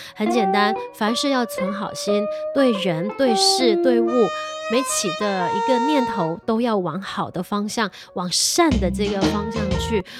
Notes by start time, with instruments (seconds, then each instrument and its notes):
0.26 clean electric guitar G4
0.76 clean electric guitar B4
1.08 clean electric guitar D5
1.58 clean electric guitar D5
2.08 clean electric guitar D#5
2.58 clean electric guitar D5
2.75 clean electric guitar C5
3.09 clean electric guitar A4
3.27 clean electric guitar G4
3.60 clean electric guitar F4
4.08 harmonica D#5
4.74 harmonica C5
4.89 harmonica D#5
5.06 harmonica D#5
5.21 harmonica C5
5.41 harmonica A#4
8.71 fingered electric bass C2, kick, closed hi-hat
9.04 snare, closed hi-hat
9.21 fingered electric bass E2, clean electric guitar A#4, snare, closed hi-hat
9.54 fingered electric bass E2, clean electric guitar C5, snare, closed hi-hat
9.71 fingered electric bass E2, clean electric guitar A#4, kick, closed hi-hat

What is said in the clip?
很简。简单，凡事要存好心，对人、对事、对物，每起的一个念头都要往好的方向，往善的这个方向去。